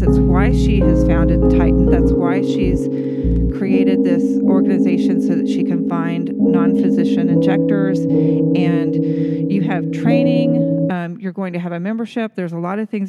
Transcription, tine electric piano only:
X:1
M:4/4
L:1/16
Q:"Swing 16ths" 1/4=66
K:Dbmix
V:1 name="Tine electric piano"
A3 [E=c]3 [=CA]2 [DB]6 z2 | [A,=CDB]2 z [A,CDA]4- [A,CDA] z4 [A,CDB]2 z2 | [_F,DEc]2 z [E,F,DEB]4- [E,F,DEB] z4 [F,DEd]2 z2 |]
V:2 name="Tine electric piano" clef=bass
[D,A,=C]6 z8 z2 | z16 | z16 |]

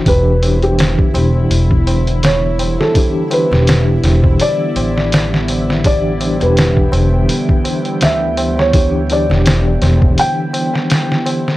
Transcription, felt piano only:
X:1
M:4/4
L:1/16
Q:"Swing 16ths" 1/4=83
K:Em
V:1 name="Felt piano"
B3 G3 z6 ^c3 A- | A2 B3 z3 d6- d z | d3 B3 z6 e3 ^c- | ^c2 d3 z3 g6- g z |]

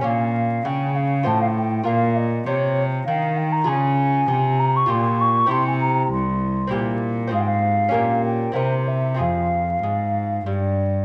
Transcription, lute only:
X:1
M:3/4
L:1/8
Q:1/4=99
K:Bbdor
V:1 name="Lute"
[Dd]4 [Fc]2 | [FB]6 | [K:Fm] [FA]4 [FG]2 | [C=EG]4 [CEG]2 |
[CFc]2 [DGB]2 [C=EB]2 | [CFA]6 |]
V:2 name="Lute" clef=bass
B,,2 D,2 =A,,2 | B,,2 C,2 E,2 | [K:Fm] D,2 C,2 B,,2 | C,2 z2 B,,2 |
A,,2 B,,2 C,2 | F,,2 A,,2 G,,2 |]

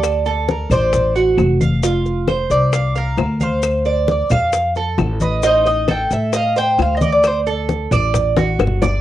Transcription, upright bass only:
X:1
M:4/4
L:1/8
Q:1/4=133
K:Dphr
V:1 name="Upright bass" clef=bass
D,,3 A,,,3 F,,,2- | F,,,3 C,,3 D,,2- | D,,3 F,,3 A,,,2- | A,,,3 A,,3 D,,2- |
D,,3 A,,,3 G,,,2 |]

